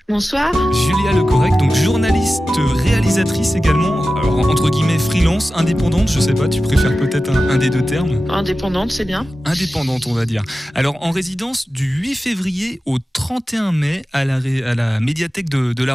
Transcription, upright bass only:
0.53 1.07 D2 medium
1.11 1.29 A1 medium
1.30 1.48 B1 medium
1.49 2.04 F#2 medium
2.09 2.63 E2 medium
2.67 2.85 B1 medium
2.86 3.04 A1 medium
3.04 3.59 E2 medium
3.64 4.19 D2 medium
4.23 4.41 A1 medium
4.42 4.60 A1 medium
4.60 5.15 A1 medium
5.20 5.74 D2 medium
5.78 5.96 A1 medium
5.98 6.16 A1 medium
6.16 6.71 A1 medium
6.75 6.86 D2 medium
7.34 11.32 D2 medium

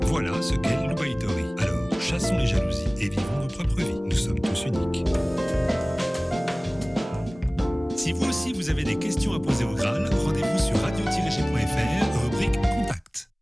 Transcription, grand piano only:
0.33 0.66 C5 medium
0.64 0.87 E5 medium
0.88 0.96 D5 medium
0.97 1.27 C5 medium
1.29 1.61 C5 medium
1.62 2.26 D5 medium
2.24 2.56 E5 medium
2.55 3.77 D5 medium
5.38 5.71 C5 medium
5.69 6.02 E5 medium
6.00 6.33 C5 medium
6.31 9.43 F5 medium
9.79 10.45 D5 medium
10.42 11.08 E5 medium
11.07 11.97 F#5 loud
12.01 12.66 G5 medium
12.64 12.91 F5 loud

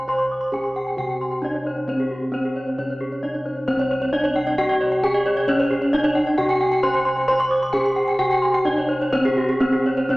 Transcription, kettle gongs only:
0.00 0.49 C3 medium
0.08 1.39 C5 soft
0.53 0.61 C#4 soft
0.98 2.29 C3 medium
1.43 1.51 C#4 soft
1.88 3.19 C4 medium
2.33 2.41 C#4 soft
2.78 4.09 C3 medium
3.23 3.31 C#4 soft
3.68 4.99 C4 medium
3.72 6.36 C2 medium
4.13 4.21 C#4 soft
5.03 5.11 C#4 soft
5.47 5.91 C#4 medium
5.92 6.00 C#4 soft
6.38 7.69 C3 medium
6.83 6.91 C#4 soft
7.28 8.62 C5 medium
7.73 7.81 C#4 soft
8.19 9.57 C3 medium
8.65 8.73 C#4 soft
9.12 10.16 C4 medium
9.60 9.68 C#4 soft
10.09 10.16 C3 medium

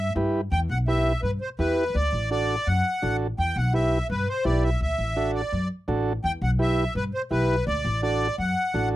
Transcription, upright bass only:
0.16 0.45 G2 medium
0.52 0.66 E2 loud
0.69 1.12 B1 loud
1.23 1.37 G2 medium
1.59 1.87 E2 medium
1.95 2.09 D2 medium
2.12 2.55 A1 loud
2.67 2.81 F#2 medium
3.03 3.31 A1 medium
3.38 3.52 E2 medium
3.56 3.99 B1 loud
4.10 4.24 G2 medium
4.45 4.74 B1 medium
4.81 4.95 D2 medium
4.98 5.41 A1 medium
5.52 5.67 F#2 medium
5.88 6.17 A1 medium
6.24 6.38 E2 medium
6.42 6.85 B1 loud
6.95 7.10 G2 medium
7.31 7.60 B1 medium
7.67 7.81 D2 loud
7.85 8.28 A1 loud
8.38 8.53 F#2 medium
8.74 8.96 A1 medium

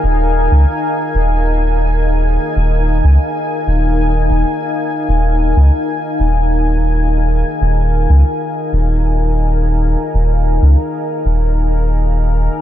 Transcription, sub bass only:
0.04 0.49 D#1 loud
0.52 0.65 C#2 medium
1.15 2.38 D#1 loud
2.56 3.01 D#1 loud
3.04 3.18 C#2 medium
3.67 4.30 D#1 loud
4.31 4.44 D#1 medium
5.09 5.54 D#1 loud
5.57 5.70 C#2 medium
6.20 7.43 D#1 loud
7.61 8.06 D#1 loud
8.10 8.23 C#2 medium
8.73 9.96 D#1 loud
10.14 10.59 D#1 loud
10.62 10.76 C#2 medium
11.25 12.49 D#1 loud

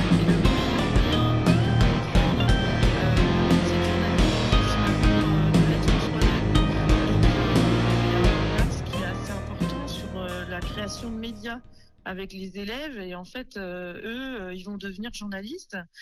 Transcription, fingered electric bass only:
0.00 0.10 G#1 loud
0.11 0.27 G#1 medium
0.27 0.44 G#1 medium
0.45 0.77 D#1 loud
0.78 0.95 D#1 medium
0.96 1.12 D#2 medium
1.13 1.45 D#1 medium
1.47 1.63 D#1 medium
1.64 1.80 D#1 medium
1.81 1.97 D#1 medium
1.99 muted fingered electric bass stroke soft
2.15 2.31 F1 loud
2.32 2.48 D#1 medium
2.49 2.65 D#1 medium
2.67 2.82 D#1 medium
2.83 2.99 D#1 loud
3.00 3.16 D#1 medium
3.17 4.15 F1 medium
4.19 4.50 D#1 medium
4.52 4.84 G#1 medium
4.86 5.02 G#1 medium
5.04 5.19 G#2 loud
5.21 5.52 G#1 medium
5.55 5.70 G#1 medium
5.72 5.87 G#1 medium
5.88 6.04 G#1 medium
6.05 muted fingered electric bass stroke soft
6.22 6.38 A#1 medium
6.39 6.55 G#1 medium
6.56 6.72 G#1 medium
6.72 6.88 G#1 medium
6.89 7.05 G#1 medium
7.06 7.22 G#1 medium
7.23 8.21 A#1 loud
8.24 8.56 G#1 medium
8.58 8.91 D#1 medium
8.94 9.26 D#1 medium
9.27 9.59 D#1 medium
9.61 9.93 A#1 medium
9.96 10.27 D#1 medium
10.28 10.61 D#1 medium
10.62 10.95 D#1 medium
10.96 11.28 D#1 medium
11.31 11.63 D#1 medium
11.64 11.97 D#1 medium
11.98 12.63 D#1 medium

